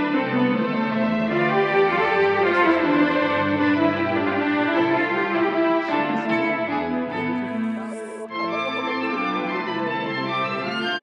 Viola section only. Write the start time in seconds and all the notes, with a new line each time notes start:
Already playing: D4
0.14 C4
0.33 B3
0.54 A3
1.31 F4
1.51 G4
1.89 F4
1.99 A4
2.08 G4
2.45 F4
2.64 E4
2.83 D4
3.58 D4
3.77 E4
4.15 D4
4.25 F4
4.35 D4
4.74 E4
4.93 F4
5.32 E4
5.43 G4
5.53 E4
5.90 D4
6.11 A3
6.29 E4
6.68 D4
6.88 B3
7.10 B3
7.49 A3
8.31 A3 E4
8.69 C4
9.10 B3 D4
9.48 A3 E4
9.87 C4 E4
10.27 G4
10.64 A3 F4